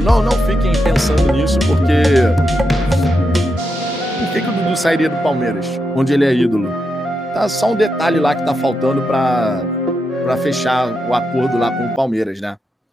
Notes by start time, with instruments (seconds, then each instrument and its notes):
Already playing: synth drone C3 F3 A#3
0.09 wobble bass F1, soft synth lead D#5, kick
0.31 closed hi-hat, high conga, low woodblock
0.74 soft synth lead C#5, open hi-hat
0.85 high conga, low woodblock
0.91 soft synth lead F5
0.96 wobble bass C2, soft synth lead D#5, snare
1.18 synth stab F3 C4 F4, soft synth lead C#5, kick, closed hi-hat, low conga
1.29 low woodblock
1.61 wobble bass F2, soft synth lead D#5, open hi-hat, high conga
1.73 low conga
1.83 soft synth lead F5
2.04 closed hi-hat, high conga, low woodblock
2.16 closed hi-hat
2.38 low conga
2.48 wobble bass F#1, open hi-hat
2.59 high conga, low woodblock
2.70 snare
2.91 wobble bass F2, closed hi-hat, low conga, low woodblock
3.03 soft synth lead F5, snare, low conga
3.13 soft synth lead D#5
3.34 synth stab F3 C4 F4, open hi-hat, high conga
3.57 synth drone C3 F3 C4, soft synth lead F5, downlifter
4.01 soft synth lead F#5
4.44 soft synth lead F5
4.65 synth stab F3 C4 F4
5.10 soft synth lead F5
6.39 synth stab F3 C4 F4
6.61 soft synth lead D#5
7.05 soft synth lead F5
7.48 soft synth lead F5
7.92 soft synth lead D#5
8.13 synth stab F3 C4 F4
8.35 soft synth lead F5
8.57 soft synth lead F5
8.78 soft synth lead D#5
9.87 synth stab F3 C4 F4
10.09 soft synth lead C#5
10.31 soft synth lead C#5
10.52 synth drone G#3, soft synth lead D#5
10.74 soft synth lead D#5
10.96 soft synth lead F5
11.39 soft synth lead F#5
11.61 synth stab F3 C4 F4
11.82 soft synth lead F5